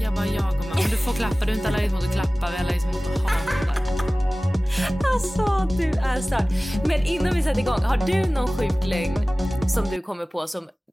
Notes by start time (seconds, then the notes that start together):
Already playing: F#3 C#4 F#4 C#5 B5
0.05 closed hi-hat
0.16 F#2, open hi-hat
0.28 F#1, closed hi-hat
0.39 kick, closed hi-hat
0.51 F#1, closed hi-hat
0.62 open hi-hat
0.74 F#2, closed hi-hat
0.85 kick, closed hi-hat
0.97 closed hi-hat
1.08 F#1, open hi-hat
1.20 F#1, closed hi-hat
1.31 kick, closed hi-hat
1.43 F#1, closed hi-hat
1.54 open hi-hat
1.66 F#1, closed hi-hat
1.77 kick, closed hi-hat
1.89 closed hi-hat
2.01 B1, open hi-hat
2.12 B1, closed hi-hat
2.24 kick, closed hi-hat
2.35 F#1, closed hi-hat
2.47 open hi-hat
2.58 F#1, closed hi-hat
2.70 kick, closed hi-hat
2.82 closed hi-hat
2.93 F#1, open hi-hat
3.05 F#1, closed hi-hat
3.16 kick, closed hi-hat
3.28 F#1, closed hi-hat
3.39 open hi-hat
3.51 F#1, closed hi-hat
3.62 kick, closed hi-hat, swell
3.74 closed hi-hat
3.85 E1, open hi-hat
3.97 F#1, closed hi-hat
4.08 kick, closed hi-hat
4.20 F#1, closed hi-hat
4.31 open hi-hat
4.43 F#2, closed hi-hat
4.54 F#3 C#4, kick, closed hi-hat
4.66 closed hi-hat
4.77 F#1 F#3, open hi-hat
4.89 F#1 F#3, closed hi-hat
5.01 kick, closed hi-hat
5.12 F#1 G#3, closed hi-hat
5.21 F#4 A5, open hi-hat
5.35 F#1 F#3, closed hi-hat
5.47 kick, closed hi-hat
5.59 F#3, closed hi-hat
5.70 B1 F#3, open hi-hat
5.82 B1, closed hi-hat
5.93 G#3, kick, closed hi-hat
6.05 F#1 F#4, closed hi-hat
6.16 F#3, open hi-hat
6.28 F#1, closed hi-hat
6.39 F#3, kick, closed hi-hat
6.51 F#3, closed hi-hat
6.62 F#1, open hi-hat
6.74 F#1 G#3, closed hi-hat
6.85 F#4, kick, closed hi-hat
6.97 F#1 F#3, closed hi-hat
7.08 open hi-hat
7.20 F#1 F#3, closed hi-hat
7.31 F#3, kick, closed hi-hat
7.43 closed hi-hat
7.54 F#2 G#3, open hi-hat
7.66 F#1 F#4, closed hi-hat
7.77 F#3, kick, closed hi-hat
7.89 F#1, closed hi-hat
8.01 F#3, open hi-hat
8.12 F#2 F#3, closed hi-hat
8.24 kick, closed hi-hat
8.35 G#3, closed hi-hat
8.47 F#1 F#4, open hi-hat
8.59 F#1 F#3, closed hi-hat
8.70 kick, closed hi-hat
8.82 F#1 F#3, closed hi-hat
8.93 F#3, open hi-hat
9.05 F#1, closed hi-hat
9.16 G#3, kick, closed hi-hat
9.28 F#4, closed hi-hat
9.39 B1 F#3, open hi-hat
9.51 B1, closed hi-hat
9.62 F#3, kick, closed hi-hat
9.74 F#1 F#3, closed hi-hat
9.85 open hi-hat